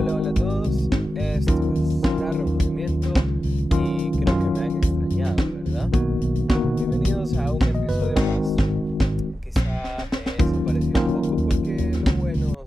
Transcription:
Already playing: tine electric piano D#3 G#3 C4 F#4
0.09 closed hi-hat
0.23 closed hi-hat
0.36 fingered electric bass G#1, kick, closed hi-hat
0.50 closed hi-hat
0.64 fingered electric bass C2, closed hi-hat
0.78 closed hi-hat
0.92 fingered electric bass G#2, kick, snare
1.20 fingered electric bass G#1, open hi-hat
1.34 fingered electric bass C#2, closed hi-hat
1.47 fingered electric bass D#2, tine electric piano D#3 F#3 C#4 F4, kick, closed hi-hat
1.62 closed hi-hat
1.75 fingered electric bass D#2, closed hi-hat
1.90 closed hi-hat
2.03 tine electric piano D#3 F#3 C#4 F4, kick, snare
2.17 fingered electric bass D#3, closed hi-hat
2.32 closed hi-hat
2.46 fingered electric bass D#2, closed hi-hat
2.60 kick, closed hi-hat
2.87 fingered electric bass D#2, closed hi-hat
3.02 snare, closed hi-hat
3.15 fingered electric bass C#2, kick, snare
3.43 fingered electric bass C#2, open hi-hat
3.58 closed hi-hat
3.71 fingered electric bass D#2, tine electric piano D#3 F#3 C#4 F4, kick, closed hi-hat
3.85 closed hi-hat
3.99 closed hi-hat
4.13 fingered electric bass C#2, closed hi-hat
4.26 fingered electric bass F#2, tine electric piano D#3 F#3 C#4 F4, kick, snare
4.41 closed hi-hat
4.55 closed hi-hat
4.70 closed hi-hat
4.82 fingered electric bass D#2, kick, closed hi-hat
5.10 fingered electric bass F#2, closed hi-hat
5.25 snare, closed hi-hat
5.38 fingered electric bass D#3, kick, snare
5.66 fingered electric bass D#2, open hi-hat
5.80 fingered electric bass A#1, closed hi-hat
5.92 fingered electric bass B1, tine electric piano D#3 A#3 B3 F#4, kick, closed hi-hat
6.21 fingered electric bass B1, closed hi-hat
6.35 closed hi-hat
6.48 tine electric piano D3 A#3 B3 F#4, kick, snare
6.55 tine electric piano D#3
6.64 fingered electric bass B2
6.77 closed hi-hat
6.92 fingered electric bass B1, closed hi-hat
7.05 kick, closed hi-hat
7.33 fingered electric bass B1, closed hi-hat
7.47 closed hi-hat
7.61 fingered electric bass A#1, kick, snare
7.74 tine electric piano D#5, closed hi-hat
7.88 fingered electric bass F#1, tine electric piano B4, open hi-hat
8.02 tine electric piano A#4, closed hi-hat
8.15 fingered electric bass G#1, tine electric piano D#3 G#3 C4 F#4, kick, snare, crash
8.58 fingered electric bass G#1, kick, snare
9.00 fingered electric bass G#1, kick, snare
9.56 fingered electric bass A#1, kick, snare, crash
9.84 snare
9.98 snare
10.12 snare
10.26 snare
10.39 fingered electric bass D#2, tine electric piano D#3 F#3 A#3 C#4 F4, kick, closed hi-hat
10.53 closed hi-hat
10.67 fingered electric bass D#2, closed hi-hat
10.81 closed hi-hat
10.94 tine electric piano D#3 F#3 A#3 C#4 F4, kick, snare
11.08 fingered electric bass D#3, closed hi-hat
11.23 closed hi-hat
11.37 fingered electric bass D#2, closed hi-hat
11.50 kick, closed hi-hat
11.64 closed hi-hat
11.78 fingered electric bass D#2, closed hi-hat
11.93 snare, closed hi-hat
12.06 fingered electric bass C#2, kick, snare
12.20 closed hi-hat
12.34 fingered electric bass C#2, open hi-hat
12.48 closed hi-hat

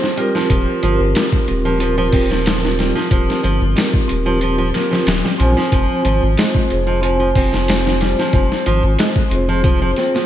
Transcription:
Already playing: nylon-string guitar F3, vibraphone C4 F4 G#4 C5
0.03 snare
0.16 nylon-string guitar G3, vibraphone C4 F4 G4, closed hi-hat
0.20 vibraphone A#4
0.35 nylon-string guitar F3, snare
0.50 analog synth bass D#1, nylon-string guitar F3, kick, closed hi-hat
0.83 analog synth bass G1, nylon-string guitar F3, closed hi-hat
1.00 analog synth bass G1
1.15 nylon-string guitar G3, snare, closed hi-hat
1.32 kick
1.48 analog synth bass D#1, vibraphone C4 F4 G4 A#4, closed hi-hat
1.65 nylon-string guitar F3
1.80 nylon-string guitar F3, vibraphone C4 F4 G4, closed hi-hat
1.84 vibraphone A#4
1.98 nylon-string guitar F3
2.12 analog synth bass D#1, nylon-string guitar C4, kick, open hi-hat
2.30 nylon-string guitar F3, snare
2.46 snare, closed hi-hat
2.65 snare
2.79 nylon-string guitar G3, snare, closed hi-hat
2.95 nylon-string guitar F3, snare
3.11 analog synth bass D#1, nylon-string guitar F3, kick, closed hi-hat
3.30 snare
3.43 analog synth bass G1, nylon-string guitar F3, closed hi-hat
3.62 analog synth bass G1
3.76 nylon-string guitar G3, snare, closed hi-hat
3.94 kick
4.08 analog synth bass D#1, vibraphone C4 F4 G4 A#4, closed hi-hat
4.26 nylon-string guitar F3
4.41 nylon-string guitar F3, closed hi-hat
4.58 nylon-string guitar F3
4.74 nylon-string guitar A#3, snare, closed hi-hat
4.91 nylon-string guitar F3, snare
5.07 analog synth bass D#1, snare, closed hi-hat
5.24 nylon-string guitar G3, snare
5.38 analog synth bass A#1, nylon-string guitar F3, vibraphone C4 F4 G#5, closed hi-hat
5.42 vibraphone C5
5.57 nylon-string guitar F3, snare
5.72 analog synth bass F1, nylon-string guitar F3, kick, closed hi-hat
6.05 analog synth bass G#1, nylon-string guitar F3, closed hi-hat
6.23 analog synth bass G#1
6.37 nylon-string guitar G#3, snare, closed hi-hat
6.55 kick
6.70 analog synth bass F1, vibraphone C4 F4 G#4 C5, closed hi-hat
6.87 nylon-string guitar F3
7.02 nylon-string guitar F3, vibraphone C4 F4 C5 G#5, closed hi-hat
7.20 nylon-string guitar F3
7.35 analog synth bass F1, nylon-string guitar C4, kick, open hi-hat
7.53 nylon-string guitar F3, snare
7.68 snare, closed hi-hat
7.87 snare
8.01 nylon-string guitar G3, snare, closed hi-hat
8.19 nylon-string guitar F3, snare
8.33 analog synth bass F1, nylon-string guitar F3, kick, closed hi-hat
8.52 snare
8.66 analog synth bass G#1, nylon-string guitar F3, closed hi-hat
8.84 analog synth bass G#1
8.99 nylon-string guitar G#3, snare, closed hi-hat
9.16 kick
9.30 analog synth bass F1, vibraphone C4 F4 G#4, closed hi-hat
9.34 vibraphone C5
9.49 nylon-string guitar F3
9.64 nylon-string guitar F3, kick, closed hi-hat
9.82 nylon-string guitar F3
9.96 nylon-string guitar C4, snare, closed hi-hat
10.14 nylon-string guitar F3, snare

